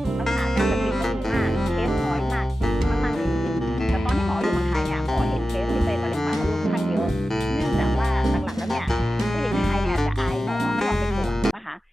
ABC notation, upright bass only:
X:1
M:4/4
L:1/8
Q:"Swing" 1/4=188
K:Fmix
V:1 name="Upright bass" clef=bass
C,,4 G,,,4 | F,,,4 C,,4 | G,,,3 z C,,4 | F,,3 z C,,2 C,,2 |
B,,,4 F,,4 | F,,4 C,,3 _D,, | C,,4 F,,4 | B,,,4 F,,,2 _A,,,2 |
B,,,3 z F,,,4 |]